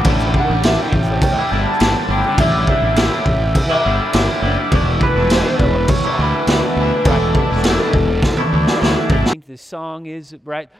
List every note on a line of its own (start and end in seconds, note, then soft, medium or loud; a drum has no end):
0.00 2.36 A5 medium
0.05 0.31 A1 loud
0.05 0.65 A2 medium
0.05 0.33 D3 medium
0.05 0.35 G3 medium
0.05 0.35 D4 medium
0.05 0.36 E4 loud
0.05 9.33 D5 medium
0.05 4.69 G5 medium
0.05 kick loud
0.05 crash medium
0.34 0.65 D3 medium
0.34 0.52 G3 medium
0.34 0.52 D4 medium
0.34 0.50 E4 medium
0.34 kick medium
0.40 0.67 F#5 loud
0.50 0.75 A1 loud
0.50 0.67 G3 medium
0.50 0.67 D4 medium
0.50 0.67 E4 medium
0.63 1.42 A2 loud
0.63 0.93 D3 medium
0.63 0.81 G3 loud
0.63 0.80 D4 medium
0.63 0.83 E5 loud
0.63 snare loud
0.63 crash medium
0.68 0.78 E4 loud
0.79 0.95 G3 medium
0.79 0.95 D4 medium
0.79 0.95 E4 medium
0.79 1.22 G5 loud
0.92 1.18 A1 medium
0.92 muted clean electric guitar stroke soft
0.92 kick medium
1.22 1.53 G5 loud
1.22 kick loud
1.22 crash medium
1.38 1.50 G3 medium
1.38 1.51 D4 medium
1.38 1.52 E4 medium
1.50 1.64 G1 medium
1.50 1.79 D3 medium
1.50 1.79 G3 medium
1.50 1.80 D4 medium
1.50 1.81 E4 medium
1.50 1.81 A5 loud
1.79 1.94 G1 loud
1.79 2.24 A2 loud
1.79 2.07 D3 loud
1.79 1.95 G3 loud
1.79 1.95 D4 loud
1.79 1.93 E4 loud
1.79 2.12 A5 loud
1.79 snare loud
1.79 crash medium
1.94 2.08 G3 medium
1.94 2.10 D4 medium
1.94 2.10 E4 medium
2.08 2.22 G1 medium
2.08 2.38 D3 medium
2.08 2.25 G3 medium
2.08 2.25 D4 medium
2.08 2.24 E4 medium
2.08 2.39 G5 loud
2.25 2.38 G3 medium
2.25 2.40 D4 medium
2.25 2.41 E4 medium
2.38 2.64 A1 loud
2.38 2.95 A2 medium
2.38 2.65 D3 loud
2.38 2.66 G3 medium
2.38 2.67 D4 loud
2.38 2.68 E4 loud
2.38 4.40 E5 medium
2.38 4.71 B5 medium
2.38 kick loud
2.38 crash medium
2.67 2.95 D3 medium
2.67 2.84 G3 medium
2.67 2.83 D4 medium
2.67 2.82 E4 medium
2.67 kick medium
2.82 3.08 A1 medium
2.82 2.95 G3 medium
2.82 2.97 D4 medium
2.82 2.97 E4 medium
2.96 3.41 A2 medium
2.96 3.24 D3 loud
2.96 3.12 G3 loud
2.96 3.11 D4 medium
2.96 3.11 E4 medium
2.96 snare loud
2.96 crash medium
3.11 3.25 G3 medium
3.11 3.26 D4 medium
3.11 3.26 E4 medium
3.25 3.52 A1 medium
3.25 muted clean electric guitar stroke medium
3.25 kick medium
3.55 kick loud
3.55 crash medium
3.70 3.85 G3 medium
3.70 3.86 D4 medium
3.70 3.87 E4 medium
3.85 3.98 G1 medium
3.85 4.13 D3 medium
3.85 4.12 G3 medium
3.85 4.15 D4 medium
3.85 4.15 E4 medium
4.12 4.27 G1 loud
4.12 4.57 A2 loud
4.12 4.41 D3 loud
4.12 4.28 G3 medium
4.12 4.27 D4 loud
4.12 4.26 E4 loud
4.12 snare loud
4.12 crash medium
4.27 4.41 G3 medium
4.27 4.42 D4 medium
4.27 4.43 E4 medium
4.42 4.56 F#1 loud
4.42 4.70 D3 medium
4.42 4.57 G3 medium
4.42 4.58 D4 medium
4.42 4.56 E4 medium
4.57 4.71 G3 medium
4.57 4.73 D4 medium
4.57 4.73 E4 medium
4.71 4.98 E1 loud
4.71 5.30 E2 loud
4.71 5.30 B2 medium
4.71 5.00 E3 loud
4.71 5.01 A3 medium
4.71 5.02 D4 loud
4.71 5.03 E4 loud
4.71 9.33 E5 medium
4.71 9.33 A5 medium
4.71 kick loud
4.71 crash medium
5.00 5.17 E3 medium
5.00 5.17 A3 medium
5.00 5.17 D4 medium
5.00 5.15 E4 medium
5.00 5.91 B4 loud
5.00 kick medium
5.15 5.41 E1 loud
5.15 5.31 E3 medium
5.15 5.31 A3 medium
5.15 5.32 D4 medium
5.15 5.33 E4 medium
5.30 6.08 E2 medium
5.30 5.75 B2 loud
5.30 5.47 E3 loud
5.30 5.47 A3 loud
5.30 5.45 D4 loud
5.30 5.45 E4 loud
5.30 snare loud
5.30 crash medium
5.46 5.59 E3 medium
5.46 5.60 A3 medium
5.46 5.60 D4 medium
5.46 5.61 E4 medium
5.59 5.85 E1 medium
5.59 muted clean electric guitar stroke medium
5.59 kick medium
5.88 6.23 C#5 loud
5.88 kick loud
5.88 crash medium
6.05 6.20 E3 medium
6.05 6.20 A3 medium
6.05 6.21 D4 medium
6.05 6.21 E4 medium
6.19 6.32 D2 loud
6.19 6.49 E3 medium
6.19 6.49 A3 medium
6.19 6.51 D4 medium
6.19 6.51 E4 medium
6.19 7.08 B4 loud
6.47 6.60 D2 medium
6.47 6.92 E2 loud
6.47 6.92 B2 loud
6.47 6.65 E3 loud
6.47 6.64 A3 loud
6.47 snare loud
6.47 crash soft
6.51 6.63 D4 loud
6.51 6.63 E4 loud
6.63 6.78 E3 medium
6.63 6.78 A3 medium
6.63 6.79 D4 medium
6.63 6.80 E4 medium
6.76 6.90 D2 loud
6.76 6.95 E3 medium
6.76 6.95 A3 medium
6.76 6.93 D4 medium
6.81 6.93 E4 loud
6.94 7.08 E3 medium
6.94 7.08 A3 medium
6.94 7.09 D4 medium
6.94 7.09 E4 medium
7.05 7.31 E1 loud
7.05 7.65 E2 loud
7.05 7.65 B2 loud
7.05 7.35 E3 medium
7.05 9.08 A4 medium
7.05 kick loud
7.05 crash medium
7.09 7.36 A3 medium
7.09 7.37 D4 loud
7.09 7.38 E4 loud
7.35 7.51 E3 medium
7.35 7.52 A3 medium
7.35 7.51 D4 medium
7.35 kick medium
7.39 7.49 E4 medium
7.50 7.77 E1 medium
7.50 7.66 E3 medium
7.50 7.67 A3 medium
7.50 7.67 D4 medium
7.50 7.67 E4 medium
7.64 8.09 E2 loud
7.64 8.09 B2 loud
7.64 7.81 E3 loud
7.64 snare loud
7.64 crash medium
7.68 7.80 A3 loud
7.68 7.79 D4 loud
7.68 7.79 E4 loud
7.80 7.94 E3 medium
7.80 7.94 A3 medium
7.80 7.95 D4 medium
7.80 7.94 E4 medium
7.93 8.19 E1 medium
7.93 muted clean electric guitar stroke soft
7.93 kick medium
8.23 kick loud
8.23 snare medium
8.37 8.50 E3 medium
8.37 8.51 A3 medium
8.37 8.53 D4 medium
8.37 8.53 E4 medium
8.37 high tom medium
8.52 8.65 D2 medium
8.52 8.81 E3 medium
8.52 8.82 A3 medium
8.52 8.82 D4 medium
8.52 8.82 E4 medium
8.67 snare medium
8.82 8.95 D2 loud
8.82 9.26 E2 loud
8.82 9.26 B2 loud
8.82 8.97 E3 loud
8.82 8.96 A3 loud
8.82 8.96 D4 loud
8.82 8.94 E4 loud
8.82 snare medium
8.95 9.09 E3 medium
8.95 9.10 A3 medium
8.95 9.11 D4 medium
8.95 9.11 E4 medium
9.09 9.23 G#1 loud
9.09 9.26 E3 medium
9.09 9.25 A3 medium
9.09 9.25 D4 medium
9.09 9.24 E4 loud
9.09 kick loud
9.25 9.33 E3 medium
9.25 9.33 A3 medium
9.25 9.33 D4 medium
9.25 9.33 E4 medium
9.25 snare medium